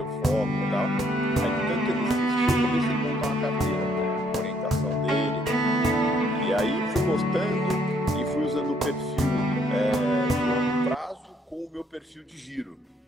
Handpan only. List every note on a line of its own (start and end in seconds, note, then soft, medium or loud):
0.00 0.20 D3 medium
0.05 0.24 A3 medium
0.24 1.36 D3 medium
0.24 0.61 B3 medium
0.62 0.80 B4 medium
0.80 0.99 B3 medium
0.99 1.18 B4 medium
1.18 1.37 B3 medium
1.36 2.44 D4 medium
1.36 1.74 B4 medium
1.74 1.92 B3 medium
1.92 2.11 B4 medium
2.11 2.48 B3 medium
2.48 3.60 D3 medium
2.48 2.66 F#4 medium
2.67 3.04 A3 medium
3.04 3.23 A4 medium
3.22 3.41 A3 medium
3.42 3.60 A4 medium
3.60 3.97 A3 medium
3.60 4.68 D4 medium
3.97 4.35 A4 medium
4.34 4.71 A3 medium
4.72 5.84 D3 medium
4.72 5.09 A3 medium
5.09 5.28 A4 medium
5.28 5.46 A3 medium
5.47 5.65 A4 medium
5.66 5.84 A3 medium
5.84 6.91 D4 medium
5.84 6.21 A4 medium
6.21 6.39 A3 medium
6.40 6.58 A4 medium
6.59 6.95 A3 medium
6.96 8.07 D3 medium
6.96 7.14 F#4 medium
7.14 7.51 A3 medium
7.51 7.69 A4 medium
7.70 7.88 A3 medium
7.89 8.07 A4 medium
8.07 8.44 A3 medium
8.07 9.14 D4 medium
8.45 8.81 A4 medium
8.82 9.18 A3 medium
9.19 10.30 D3 medium
9.19 9.55 B3 medium
9.56 9.74 B4 medium
9.75 9.93 B3 medium
9.93 10.11 B4 medium
10.12 10.30 B3 medium
10.30 10.95 D4 medium
10.30 10.67 B4 medium
10.67 10.86 B3 medium
10.86 10.95 B4 medium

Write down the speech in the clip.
o foco e tal. Aí, de tanto ele insistiu, comecei a montar uma carteira, né? A orientação dele e tudo. E aí fui gostando e fui usando o perfil é, de longo prazo com o meu perfil de giro.